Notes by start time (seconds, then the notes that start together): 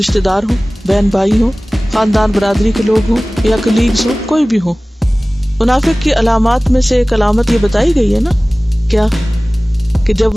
0.04 closed hi-hat
0.09 kick, snare, closed hi-hat
0.29 closed hi-hat
0.50 kick, snare, closed hi-hat
0.70 closed hi-hat
0.75 closed hi-hat
0.81 closed hi-hat
0.86 closed hi-hat
0.91 kick, snare, closed hi-hat
1.11 closed hi-hat
1.32 kick, snare, closed hi-hat
1.53 closed hi-hat
1.58 closed hi-hat
1.63 closed hi-hat
1.68 closed hi-hat
1.73 kick, snare, closed hi-hat
1.94 snare, closed hi-hat
2.14 kick, snare, closed hi-hat
2.35 snare, closed hi-hat
2.40 closed hi-hat
2.45 closed hi-hat
2.50 closed hi-hat
2.55 kick, snare, closed hi-hat
2.76 snare, closed hi-hat
2.96 kick, snare, closed hi-hat
3.17 snare, closed hi-hat
3.22 closed hi-hat
3.27 closed hi-hat
3.32 closed hi-hat
3.37 kick, snare, closed hi-hat
3.48 snare
3.58 snare, closed hi-hat
3.68 snare
3.79 kick, snare, closed hi-hat
3.89 snare
3.99 snare, closed hi-hat
4.04 closed hi-hat
4.09 snare, closed hi-hat
4.15 closed hi-hat
5.02 G1, kick, closed hi-hat, crash
5.23 closed hi-hat
5.43 closed hi-hat
5.64 closed hi-hat
5.69 closed hi-hat
5.74 closed hi-hat
5.79 closed hi-hat
5.84 snare, closed hi-hat
6.05 closed hi-hat
6.25 closed hi-hat
6.46 closed hi-hat
6.51 closed hi-hat
6.56 closed hi-hat
6.61 closed hi-hat
6.66 kick, closed hi-hat
6.87 closed hi-hat
7.07 closed hi-hat
7.28 closed hi-hat
7.33 closed hi-hat
7.38 closed hi-hat
7.43 closed hi-hat
7.48 snare, closed hi-hat
7.69 closed hi-hat
7.79 snare
7.90 closed hi-hat
8.10 closed hi-hat
8.15 closed hi-hat
8.20 closed hi-hat
8.26 closed hi-hat
8.31 A1, kick, closed hi-hat
8.51 closed hi-hat
8.72 closed hi-hat
8.92 closed hi-hat
8.97 closed hi-hat
9.03 closed hi-hat
9.08 closed hi-hat
9.13 snare, closed hi-hat
9.33 closed hi-hat
9.54 closed hi-hat
9.74 closed hi-hat
9.80 closed hi-hat
9.85 closed hi-hat
9.90 closed hi-hat
9.95 kick, closed hi-hat
10.16 closed hi-hat